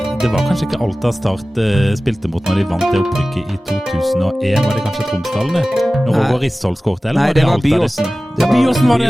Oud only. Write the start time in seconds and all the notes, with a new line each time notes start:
0.04 D4
0.20 D#4
0.38 D4
2.46 D#4
2.81 F4
3.15 D#4
3.68 D4
3.86 C4
4.56 D4
4.63 D4
4.70 D4
4.77 D4
4.86 D4
4.93 D4
5.00 D4
5.07 D4
5.25 C4
5.32 C4
5.40 C4
5.49 C4
5.56 C4
5.63 C4
5.72 A3
5.76 A#3
7.98 D4
8.04 D#4
8.40 F4
8.75 D#4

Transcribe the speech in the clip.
det var kanskje ikke Alta Start uh, spilte mot når de vant det opprykket i 2001. Var det kanskje Tromsdalen, det? Når. Roger Ristholt skåret? eller Nei, det var Alta, det? Byåsen. Ja, Byåsen var det.